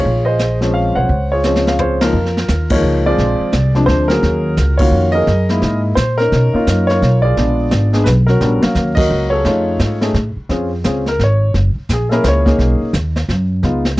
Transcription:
Already playing: grand piano F4 G#4 C#5
0.05 upright bass A#1, brush sweep
0.25 grand piano G#4 C5 D#5
0.39 snare, hi-hat pedal
0.61 grand piano F3 G#3 C4 C#4, snare
0.74 grand piano F5
0.95 upright bass B1, grand piano C5 C#5 F#5
1.09 upright bass C#2, brush sweep, kick
1.32 grand piano F4 G#4 C#5
1.44 grand piano F3 G#3 C4 C#4, snare, hi-hat pedal
1.56 snare
1.67 grand piano F5, snare
1.79 grand piano F4 G#4 C5 C#5, floor tom
2.01 grand piano C#2 F3 G#3 A#3 D#4 F4 A#4, snare, ride
2.13 upright bass F2, brush sweep
2.25 snare
2.37 snare
2.48 upright bass D#2, kick, snare, hi-hat pedal
2.70 grand piano F3 G#3 A#3 D#4 F4 A#4 C#5, kick, ride
2.83 upright bass C#2
3.06 grand piano F3 G#3 C4 F4 G#4 D5
3.18 upright bass A#1, brush sweep, kick, snare
3.40 muted upright bass stroke
3.52 upright bass C2, kick, snare, hi-hat pedal
3.75 grand piano F3 G#3 C4 D4, snare
3.86 upright bass D2, grand piano C5, kick, snare
4.08 grand piano F#3 A#3 C#4 F#4 G#4 A#4, snare
4.23 upright bass D#2, brush sweep, kick, snare
4.57 upright bass C#2, kick, snare, hi-hat pedal
4.78 grand piano D#3 A#3 C#4 F4 F#4 C#5 F5, kick, ride
4.91 upright bass F2
5.12 grand piano G#4 A#4 D#5
5.27 upright bass F#2, brush sweep, kick, snare
5.49 grand piano G#3 A#3 D#4 E4, snare
5.62 upright bass G#2, kick, snare
5.95 upright bass A#2, grand piano C5, kick, snare, hi-hat pedal
6.18 grand piano C#4 D#4 A#4, snare
6.32 upright bass B2, brush sweep, kick, snare
6.53 grand piano A#3 C#4 D#4 F4, muted upright bass stroke
6.67 upright bass F#2, kick, snare, hi-hat pedal
6.87 grand piano F4 A#4 C#5, snare
7.02 upright bass B1, kick, snare
7.22 grand piano F4 G#4 D5
7.36 upright bass A#1, grand piano G#3 B3 D4 F4, brush sweep, kick, snare
7.71 upright bass G#1, kick, snare, hi-hat pedal
7.93 grand piano G#3 B3 D4 G#4, snare
8.04 upright bass B1, grand piano B4, kick, snare, hi-hat pedal
8.27 grand piano C#4 F#4 A#4, snare
8.41 upright bass A#1, grand piano G3 B3 D4 F#4, brush sweep, kick, snare
8.62 grand piano F#3 A#3 C#4 F5, muted upright bass stroke, snare
8.75 upright bass D#2, kick, snare, hi-hat pedal
8.95 grand piano F#4 A#4 D#5, kick, ride
9.10 upright bass C#2
9.30 grand piano G#4 A4 C#5
9.45 upright bass F2, grand piano A3 C#4 D#4 F4, brush sweep, kick, snare
9.79 upright bass G#2, kick, snare, hi-hat pedal
10.01 grand piano A3 C#4 D#4 G#4, snare
10.14 upright bass A2, kick, snare
10.36 muted upright bass stroke
10.49 upright bass F2, grand piano C4 C#4 F4 G#4, brush sweep, kick, snare
10.84 upright bass C#2, grand piano C4 C#4 F4 G#4, kick, snare, hi-hat pedal
11.06 grand piano A#4, snare
11.19 upright bass G#1, kick, snare
11.24 grand piano C#5
11.54 upright bass F#1, brush sweep, kick, snare
11.75 muted upright bass stroke
11.89 upright bass A#1, kick, snare, hi-hat pedal
11.93 grand piano G#4
12.09 grand piano A#3 C#4 E4 G#4 A4 A#4, snare
12.24 upright bass C#2, grand piano C5, kick, snare, hi-hat pedal
12.28 grand piano C#5
12.45 grand piano A#3 C#4 D#4 G#4, kick, snare
12.59 upright bass B1, brush sweep, kick, snare
12.80 muted upright bass stroke
12.93 upright bass D#2, kick, snare, hi-hat pedal
13.16 snare
13.29 upright bass F#2, kick, snare
13.63 upright bass C#2, grand piano G#3 B3 D#4 F4, brush sweep, kick, snare
13.85 snare

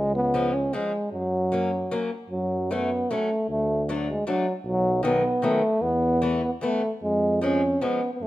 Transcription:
Already playing: tuba C#2, euphonium G#3
0.16 euphonium B3
0.34 steel-string acoustic guitar F3 G#3 C#4
0.54 euphonium C#4
0.73 steel-string acoustic guitar F3 G#3 C#4, euphonium G#3
1.12 tuba F#2, euphonium F#3
1.52 steel-string acoustic guitar F#3 A#3 C#4
1.91 steel-string acoustic guitar F#3 A#3 C#4
2.30 tuba F#2, euphonium F#3
2.71 steel-string acoustic guitar F#3 A3 C#4, euphonium B3
3.11 steel-string acoustic guitar F#3 A3 C#4, euphonium A3
3.48 tuba D2, euphonium A3
3.89 steel-string acoustic guitar F#3 A3 D4
4.09 euphonium G#3
4.27 steel-string acoustic guitar F#3 A3 D4, euphonium F#3
4.65 tuba B1, euphonium F#3
5.03 steel-string acoustic guitar D#3 F#3 B3, euphonium B3
5.42 steel-string acoustic guitar D#3 F#3 B3, euphonium A3
5.81 tuba E2, euphonium B3
6.22 steel-string acoustic guitar E3 A3 B3
6.42 euphonium B3
6.61 steel-string acoustic guitar E3 A3 B3, euphonium A3
7.02 tuba F2, euphonium G#3
7.41 steel-string acoustic guitar F3 G#3 C#4, euphonium C#4
7.81 steel-string acoustic guitar F3 G#3 C#4, euphonium B3
8.14 euphonium B3
8.21 tuba F#2, euphonium A3

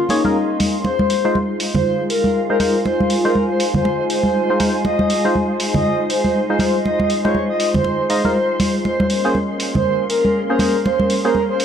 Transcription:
Already playing: string machine A#3 C#4 G#4 C6, ambient pad A#4 F5 C6
0.09 synth stab A#3 C#4 G#4 C#5, soft synth lead D#4, open hi-hat, muted conga
0.24 synth stab A#3 C#4 G#4 A#4, high conga
0.60 open hi-hat, high conga
0.84 string machine G#3 D#4 F4 C6, ambient pad F4, soft synth lead C5, muted conga
0.99 high conga
1.04 ambient pad F5
1.10 open hi-hat
1.23 synth stab G#3 D#4 F4 C5, ambient pad C5
1.35 high conga
1.51 ambient pad G#5
1.60 open hi-hat
1.74 soft synth lead C5, high conga, low conga
2.10 soft synth lead A#4, open hi-hat
2.24 high conga
2.50 synth stab G#3 D#4 F4 C5, soft synth lead A#4
2.60 synth stab G#3 D#4 F4 C5, open hi-hat, high conga
2.85 soft synth lead C5, muted conga
3.00 high conga
3.10 open hi-hat
3.25 synth stab G#3 D#4 F4 C5, soft synth lead A#4
3.35 high conga
3.50 soft synth lead C5
3.60 open hi-hat
3.74 soft synth lead C5, high conga, low conga
3.85 muted conga
4.10 soft synth lead C5, open hi-hat
4.23 high conga
4.50 synth stab G#3 D#4 F4 C5
4.60 synth stab G#3 D#4 F4 C5, open hi-hat, high conga
4.84 ambient pad D#5, soft synth lead D#5, muted conga
4.99 high conga
5.10 open hi-hat
5.25 synth stab G#3 D#4 F4 C5
5.35 high conga
5.60 open hi-hat
5.74 soft synth lead D#5, high conga, low conga
6.10 soft synth lead C5, open hi-hat
6.24 high conga
6.50 synth stab G#3 D#4 F4 C5, soft synth lead C5
6.59 synth stab G#3 D#4 F4 C5, open hi-hat, high conga
6.85 soft synth lead D#5, muted conga
7.00 high conga
7.10 open hi-hat
7.25 synth stab G#3 D#4 F4 C5, soft synth lead C#5, muted conga
7.35 high conga
7.50 soft synth lead D#5
7.60 open hi-hat
7.74 soft synth lead C5, high conga, low conga
7.84 muted conga
8.10 synth stab G#3 D#4 F4 D#5, soft synth lead C5, open hi-hat
8.24 synth stab G#3 D#4 F4 A#4, high conga
8.60 open hi-hat, high conga
8.85 string machine A#3 C#4 G#4, ambient pad A#4, soft synth lead C5, muted conga
9.00 ambient pad F5, high conga
9.10 open hi-hat
9.24 synth stab A#3 C#4 G#4 C5
9.35 high conga
9.60 open hi-hat
9.75 soft synth lead C5, high conga, low conga
10.10 soft synth lead A#4, open hi-hat
10.25 high conga
10.50 synth stab A#3 C#4 G#4 C5, soft synth lead A#4
10.59 synth stab A#3 C#4 G#4 C5, open hi-hat, high conga
10.85 soft synth lead C5, muted conga
11.00 high conga
11.10 open hi-hat
11.25 synth stab A#3 C#4 G#4 C5, soft synth lead A#4
11.35 high conga
11.50 soft synth lead C5
11.60 open hi-hat

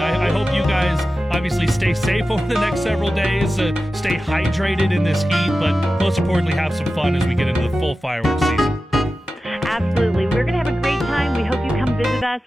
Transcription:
Already playing: grand piano F#3 F#4 F#5, tenor saxophone D#4
0.12 fingered electric bass G#1
0.29 grand piano C4 C5 D#5, tenor saxophone C4, high bongo, high conga, high timbale
0.47 fingered electric bass C2, grand piano C4 C5 D#5, tenor saxophone C#4, high bongo, high conga, high timbale, claves
0.64 fingered electric bass C#2, tenor saxophone D#4, high bongo, low bongo, high conga
0.81 grand piano F3 F4 F5, high bongo, high conga, high timbale
0.99 high bongo, high conga, high timbale, claves
1.16 grand piano G#3 G#4 C5, high conga
1.33 high bongo, high conga, high timbale
1.50 fingered electric bass G#1, grand piano F3 F4 F5, high bongo, high conga
1.68 high bongo, high conga, low conga, high timbale, claves
1.85 grand piano G#3 G#4 C5, high bongo, high conga, low conga
2.03 fingered electric bass A#1, high bongo, low bongo, high conga, high timbale, low timbale, claves
2.20 grand piano F3 F4 F5, high bongo
2.37 grand piano F3 F4 F5, high bongo, high conga, high timbale
2.55 tenor saxophone D#4, high bongo, high conga, high timbale, claves
2.72 grand piano F3 F4 F5, tenor saxophone C#4, high bongo, high conga
2.89 fingered electric bass D#2
3.06 grand piano G3 G4 A#4, high bongo, high conga, high timbale
3.24 fingered electric bass A#1, grand piano G3 G4 A#4, high bongo, high conga, high timbale, claves
3.41 fingered electric bass G#1, high bongo, low bongo, high conga, low timbale
3.58 grand piano D#3 D#4 D#5, high bongo, high timbale
3.76 high bongo, high conga, high timbale, claves
3.93 grand piano G#3 G4 G#4, high conga
4.10 high bongo, high conga, high timbale
4.27 fingered electric bass D#2, grand piano D#3 D#4 D#5, high bongo, high conga
4.45 high bongo, high conga, low conga, high timbale, claves
4.62 grand piano G#3 G4 G#4, high bongo, high conga
4.79 fingered electric bass G2, high bongo, low bongo, high conga, high timbale, claves
4.96 grand piano D3 D4 D5, high bongo
5.13 grand piano D3 D4 D5, high bongo, high conga, high timbale
5.31 tenor saxophone F4, high bongo, high conga, high timbale, claves
5.48 grand piano D3 D4 D5, tenor saxophone E4, high bongo, high conga
5.65 fingered electric bass F#2
5.83 grand piano A#3 A#4 C#5, high bongo, high conga, high timbale
6.00 fingered electric bass F#2, grand piano A#3 A#4 C#5, high bongo, high conga, high timbale, claves
6.17 fingered electric bass F2, high bongo, low bongo, high conga, low timbale
6.34 grand piano F3 F4 F5, high bongo, high conga, high timbale
6.51 high bongo, high conga, high timbale, claves
6.69 grand piano G#3 G#4 C5, high conga
6.86 high bongo, high conga, high timbale
7.03 fingered electric bass F2, grand piano F3 F4 F5, high bongo, high conga
7.21 high bongo, high conga, low conga, high timbale, claves
7.38 grand piano G#3 G#4 C5, high bongo, high conga, low conga
7.55 fingered electric bass D#2, high bongo, low bongo, high conga, high timbale, low timbale, claves
7.72 grand piano F#3 F#4 F#5, high bongo, high conga
8.24 fingered electric bass D#2, grand piano D#4 F#4 A#4, tenor saxophone F#4, low bongo, high conga, high timbale, claves
8.41 fingered electric bass D#2, grand piano D#4 F#4 A#4, tenor saxophone F#4, low bongo, high conga, high timbale, claves
8.58 fingered electric bass G#1, grand piano D#4 F#4 G#4, tenor saxophone G#4, low bongo, high conga, high timbale, claves
8.93 fingered electric bass G#1, grand piano D#4 F#4 G#4, tenor saxophone G#4, low bongo, high conga, high timbale, claves
9.28 high bongo, high conga, high timbale, claves
9.45 grand piano G#3 G#4 C5, high conga
9.62 high bongo, high conga, high timbale, low timbale
9.79 fingered electric bass F2, grand piano G#3 G#4 C5, high conga
9.96 grand piano F3 F4 F5, high bongo, high conga, low conga, high timbale, claves
10.14 grand piano G#3 G#4 C5, high conga, low conga
10.31 fingered electric bass A#1, high bongo, low bongo, high conga, high timbale, low timbale, claves
10.48 grand piano F3 F4 F5, high conga
10.65 grand piano F3 F4 F5, high bongo, high conga, high timbale
10.83 tenor saxophone G4, high bongo, high conga, high timbale, claves
11.00 grand piano G#3 G#4 A#4, tenor saxophone F4, high bongo, high conga, low timbale
11.17 fingered electric bass D#2, grand piano G3 G4 A#4, high bongo
11.35 high bongo, high conga, high timbale
11.52 grand piano G3 G4 A#4, high conga, high timbale, claves
11.69 fingered electric bass G#1, high bongo, low bongo, high conga, low timbale
11.87 grand piano D#3 D#4 D#5, high bongo, high conga, high timbale
12.04 tenor saxophone C5, high bongo, high conga, high timbale, claves

